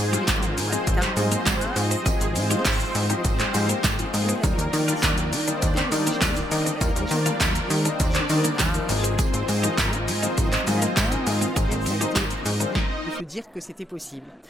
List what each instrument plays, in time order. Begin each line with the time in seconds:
Already playing: analog synth pad F4 C5 D#5 G#5
0.00 analog synth bass G#2, supersaw synth C4 C5
0.13 grand piano F3 G#3 C4 D#4 F4, clean electric guitar G4, closed hi-hat, shaker
0.28 analog synth bass G#1, supersaw synth A#3 A#4, clean electric guitar F4, kick, snare, clap, closed hi-hat, tambourine, shaker
0.43 closed hi-hat, shaker
0.57 analog synth bass G#2, muted clean electric guitar stroke, open hi-hat, tambourine, shaker
0.72 grand piano F3 G#3 C4 D#4 G#4, supersaw synth C4 C5, clean electric guitar D#4, closed hi-hat, shaker
0.87 analog synth bass G#1, supersaw synth D#4 D#5, kick, closed hi-hat, shaker
1.02 clean electric guitar C4, clap, closed hi-hat, shaker
1.17 analog synth bass G#2, grand piano F3 G#3 C4 D#4 F4, muted clean electric guitar stroke, open hi-hat, tambourine, shaker
1.32 clean electric guitar A#3, supersaw synth C4 C5, closed hi-hat, shaker
1.46 analog synth bass G#1, clean electric guitar G#3, supersaw synth C4 C5, kick, snare, clap, closed hi-hat, tambourine, shaker
1.61 grand piano F3 G#3 C4 D#4 G#4, closed hi-hat, shaker
1.76 analog synth bass G#2, supersaw synth D#4 D#5, analog synth pad G5, muted clean electric guitar stroke, open hi-hat, tambourine, shaker
1.91 clean electric guitar C4, closed hi-hat, shaker
2.06 analog synth bass G#1, grand piano F3 G#3 C4 D#4 G4, supersaw synth G#3 G#4, clean electric guitar G#4, kick, closed hi-hat, tambourine, shaker
2.21 analog synth bass G#1, closed hi-hat, shaker
2.36 analog synth bass G#2, supersaw synth C4 C5, muted clean electric guitar stroke, open hi-hat, tambourine, shaker
2.50 grand piano F3 G#3 C4 D#4 F4, clean electric guitar G4, closed hi-hat, shaker
2.65 analog synth bass G#1, supersaw synth C4 C5, clean electric guitar F4, kick, snare, clap, closed hi-hat, tambourine, shaker
2.80 closed hi-hat, shaker
2.95 analog synth bass G#2, muted clean electric guitar stroke, open hi-hat, shaker
3.10 grand piano F3 G#3 C4 D#4 G4, clean electric guitar D#4, supersaw synth D#4 D#5, closed hi-hat, shaker
3.25 analog synth bass G#1, supersaw synth C4 C5, kick, closed hi-hat, tambourine, shaker
3.40 clean electric guitar C4, clap, closed hi-hat, shaker
3.54 analog synth bass G#2, grand piano F3 G#3 C4 D#4 G4, supersaw synth A#3 A#4, muted clean electric guitar stroke, open hi-hat, tambourine, shaker
3.69 clean electric guitar A#3, closed hi-hat, shaker
3.84 analog synth bass G#1, clean electric guitar G#3, kick, snare, clap, closed hi-hat, tambourine, shaker
3.99 grand piano F3 G#3 C4 D#4 F4, closed hi-hat, shaker
4.14 analog synth bass G#2, supersaw synth G#3 G#4, muted clean electric guitar stroke, open hi-hat, tambourine, shaker
4.29 clean electric guitar C4, closed hi-hat, shaker
4.43 analog synth bass D#2, grand piano D#3 G3 A#3 D4 D#4, analog synth pad D#3 A#4 D5, supersaw synth A#3 A#4, clean electric guitar D#4, kick, closed hi-hat, tambourine, shaker
4.58 analog synth bass D#2, closed hi-hat, shaker
4.73 analog synth bass D#3, supersaw synth D4 D5, muted clean electric guitar stroke, open hi-hat, tambourine, shaker
4.88 grand piano D#3 G3 A#3 D4 F4, clean electric guitar F4, closed hi-hat, shaker
5.03 analog synth bass D#2, supersaw synth A#3 A#4, clean electric guitar D#4, kick, snare, clap, closed hi-hat, tambourine, shaker
5.18 closed hi-hat, shaker
5.33 analog synth bass D#3, muted clean electric guitar stroke, open hi-hat, tambourine, shaker
5.47 grand piano D#3 G3 A#3 D4 D#4, supersaw synth C4 C5, clean electric guitar D4, closed hi-hat, shaker
5.62 analog synth bass D#2, supersaw synth D4 D5, kick, closed hi-hat, tambourine, shaker
5.77 clean electric guitar C4, clap, closed hi-hat, shaker
5.92 grand piano D#3 G3 A#3 D4 D#4, analog synth bass D#3, muted clean electric guitar stroke, open hi-hat, tambourine, shaker
6.07 clean electric guitar A#3, supersaw synth C4 C5, closed hi-hat, shaker
6.21 analog synth bass D#2, clean electric guitar G3, supersaw synth D4 D5, kick, snare, clap, closed hi-hat, tambourine, shaker
6.36 grand piano D#3 G3 A#3 D4 D#4, closed hi-hat, shaker
6.51 analog synth bass D#3, supersaw synth D#4 D#5, muted clean electric guitar stroke, open hi-hat, tambourine, shaker
6.66 clean electric guitar C4, closed hi-hat, shaker
6.81 analog synth bass D#2, grand piano D#3 G3 A#3 D4 F4, supersaw synth A#3 A#4, clean electric guitar D#4, analog synth pad C5, kick, closed hi-hat, tambourine, shaker
6.96 analog synth bass D#2, closed hi-hat, shaker
7.11 analog synth bass D#3, supersaw synth D4 D5, muted clean electric guitar stroke, open hi-hat, tambourine, shaker
7.25 grand piano D#3 G3 A#3 D4 F4, clean electric guitar F4, closed hi-hat, shaker
7.40 analog synth bass D#2, supersaw synth A#3 A#4, clean electric guitar D#4, kick, snare, clap, closed hi-hat, tambourine, shaker
7.55 closed hi-hat, shaker
7.70 analog synth bass D#3, muted clean electric guitar stroke, open hi-hat, tambourine, shaker
7.85 grand piano D#3 G3 A#3 D4 D#4, supersaw synth C4 C5, clean electric guitar D4, closed hi-hat, shaker
8.00 analog synth bass D#2, supersaw synth D4 D5, kick, closed hi-hat, tambourine, shaker
8.15 clean electric guitar C4, clap, closed hi-hat, shaker
8.29 grand piano D#3 G3 A#3 D4 D#4, analog synth bass D#3, supersaw synth A#3 A#4, muted clean electric guitar stroke, open hi-hat, tambourine, shaker
8.44 clean electric guitar A#3, closed hi-hat, shaker
8.59 analog synth bass D#2, clean electric guitar G3, kick, snare, clap, closed hi-hat, tambourine, shaker
8.74 grand piano D#3 G3 A#3 D4 D#4, closed hi-hat, shaker
8.89 analog synth bass G#1, grand piano D#3 F3 G#3 C4 D#4, supersaw synth G#3 G#4, analog synth pad F4 D#5 G#5, muted clean electric guitar stroke, open hi-hat, tambourine, shaker
9.04 clean electric guitar C4, closed hi-hat, shaker
9.19 supersaw synth C4 C5, clean electric guitar G#4, kick, closed hi-hat, tambourine, shaker
9.34 analog synth bass G#1, closed hi-hat, shaker
9.48 analog synth bass G#2, supersaw synth D#4 D#5, muted clean electric guitar stroke, open hi-hat, tambourine, shaker
9.63 grand piano D#3 F3 G#3 C4 D#4, clean electric guitar G4, closed hi-hat, shaker
9.78 analog synth bass G#1, supersaw synth A#3 A#4, clean electric guitar F4, kick, snare, clap, closed hi-hat, tambourine, shaker
9.93 closed hi-hat, shaker
10.08 analog synth bass G#2, muted clean electric guitar stroke, open hi-hat, tambourine, shaker
10.23 grand piano D#3 F3 G#3 C4 D#4, supersaw synth C4 C5, clean electric guitar D#4, closed hi-hat, shaker
10.37 analog synth bass G#1, supersaw synth D#4 D#5, kick, closed hi-hat, tambourine, shaker
10.52 clean electric guitar C4, clap, closed hi-hat, shaker
10.67 analog synth bass G#2, grand piano D#3 F3 G#3 C4 F4, muted clean electric guitar stroke, open hi-hat, tambourine, shaker
10.82 clean electric guitar A#3, supersaw synth C4 C5, closed hi-hat, shaker
10.96 analog synth bass G#1, clean electric guitar G#3, supersaw synth D#4 D#5, kick, snare, clap, closed hi-hat, tambourine, shaker
11.12 grand piano D#3 F3 G#3 C4 D#4, closed hi-hat, shaker
11.27 analog synth bass G#2, supersaw synth F4 F5, muted clean electric guitar stroke, open hi-hat, tambourine, shaker
11.41 clean electric guitar C4, closed hi-hat, shaker
11.56 analog synth bass G#1, grand piano D#3 F3 G#3 C4 D#4, supersaw synth C4 C5, clean electric guitar G#4, kick, closed hi-hat, tambourine, shaker
11.71 analog synth bass G#1, closed hi-hat, shaker
11.86 analog synth bass G#2, supersaw synth D#4 D#5, muted clean electric guitar stroke, open hi-hat, tambourine, shaker
12.01 grand piano D#3 F3 G#3 C4 D#4, clean electric guitar G4, closed hi-hat, shaker
12.16 analog synth bass G#1, supersaw synth A#3 A#4, clean electric guitar F4, kick, snare, clap, closed hi-hat, tambourine, shaker
12.31 closed hi-hat, shaker
12.45 analog synth bass G#2, muted clean electric guitar stroke, open hi-hat, tambourine, shaker
12.60 grand piano D#3 F3 G#3 C4 D4, supersaw synth C4 C5, clean electric guitar D#4, closed hi-hat, shaker
12.75 supersaw synth D#4 D#5, kick, snare
13.05 supersaw synth A#3 A#4